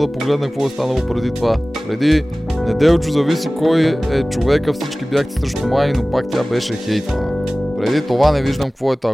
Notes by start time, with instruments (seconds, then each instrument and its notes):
Already playing: tine electric piano A3 C4 E4 F#4 B4
0.20 cross-stick, closed hi-hat
0.42 cross-stick
0.60 open hi-hat
0.95 fingered electric bass G1, tine electric piano G3 B3 D4 F#4 B4, kick, closed hi-hat
1.36 closed hi-hat
1.54 kick
1.75 cross-stick, closed hi-hat
2.11 muted fingered electric bass stroke, kick, closed hi-hat
2.31 fingered electric bass A1, cross-stick
2.47 fingered electric bass G1, tine electric piano G3 B3 D4 F#4 A4, kick, closed hi-hat
2.57 tine electric piano B4
2.89 fingered electric bass G1, kick, closed hi-hat
3.26 tine electric piano B3 G4, snare
3.46 tine electric piano A4, high tom
3.65 tine electric piano D4 B4, mid tom
3.84 tine electric piano F#4 D5, floor tom
4.01 fingered electric bass G1, tine electric piano G3 B3 D4 F#4 A4, kick, closed hi-hat
4.11 tine electric piano B4
4.41 kick, closed hi-hat
4.80 snare, closed hi-hat
5.17 muted fingered electric bass stroke, closed hi-hat
5.37 fingered electric bass A1, kick
5.54 fingered electric bass G1, tine electric piano G3 B3 D4 F#4 A4, closed hi-hat
5.63 tine electric piano B4
5.95 fingered electric bass G1, kick, closed hi-hat
6.32 snare, closed hi-hat
6.54 snare
6.72 open hi-hat
7.07 fingered electric bass G1, tine electric piano G3 B3 D4 F#4 B4, kick, closed hi-hat
7.47 closed hi-hat
7.86 snare, closed hi-hat
8.23 muted fingered electric bass stroke, kick, closed hi-hat
8.43 fingered electric bass A1, snare
8.60 tine electric piano G3